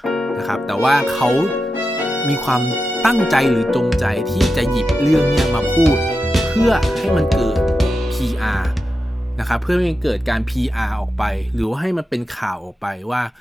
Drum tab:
CC |----------------|----------------|----------------|----------------|
SD |----------------|----------------|----o-------o---|----o---oo------|
T1 |----------------|----------------|----------------|-----------o----|
T2 |----------------|----------------|----------------|------------o---|
FT |----------------|----------------|----------------|--------------oo|
BD |----------------|----------------|o---o---o---o---|o---o---o---o---|

CC |x---------------|----------------|
SD |----------------|----------------|
T1 |----------------|----------------|
T2 |------o---------|----------------|
FT |-------o--------|----------------|
BD |o-------o-------|----------------|